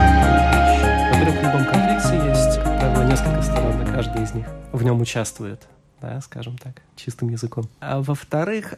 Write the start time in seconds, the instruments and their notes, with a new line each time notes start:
Already playing: analog synth bass C#2, string machine F3 C#4 D#4 G#4 D#5, soft synth lead G5
0.07 shaker
0.22 synth arpeggio sound C#2, soft synth lead F5, shaker
0.37 shaker
0.53 synth arpeggio sound C#2, percussion blips, shaker
0.68 shaker
0.83 synth arpeggio sound G#2, soft synth lead G#5, shaker
0.98 shaker
1.13 synth arpeggio sound F2, percussion blips, shaker
1.28 shaker
1.44 analog synth bass G#1, string machine G#3, synth arpeggio sound C4, soft synth lead F5, shaker
1.59 shaker
1.74 synth arpeggio sound G3, percussion blips, shaker
1.78 string machine C3
1.89 shaker
2.04 synth arpeggio sound C3, soft synth lead D#5, shaker
2.20 shaker
2.35 synth arpeggio sound C3, string machine A#4, shaker
2.50 shaker
2.65 synth arpeggio sound D#3, soft synth lead F5, shaker
2.80 percussion blips, shaker
2.95 synth arpeggio sound G#3, shaker
3.10 percussion blips, shaker
3.25 synth arpeggio sound D#3, soft synth lead D#5, shaker
3.41 shaker
3.56 synth arpeggio sound C3, percussion blips, shaker
3.71 shaker
3.86 synth arpeggio sound G#2, soft synth lead F5, shaker
4.02 shaker
4.16 synth arpeggio sound G#2, percussion blips, shaker
4.32 shaker
4.47 synth arpeggio sound D#3, soft synth lead C#5, shaker
4.62 shaker
4.77 synth arpeggio sound C3, shaker
4.92 shaker
5.07 synth arpeggio sound C4, soft synth lead C5, shaker
5.23 shaker
5.38 synth arpeggio sound G3, percussion blips, shaker
5.53 shaker
5.68 synth arpeggio sound C3, shaker
5.83 shaker
5.98 synth arpeggio sound C3, percussion blips, shaker
6.13 shaker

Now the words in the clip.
такую вещь. Во-первых, в любом конфликте есть, как правило, несколько сторон, и каждая из них в нем участвует да, скажем так, чистым языком. А во-вторых,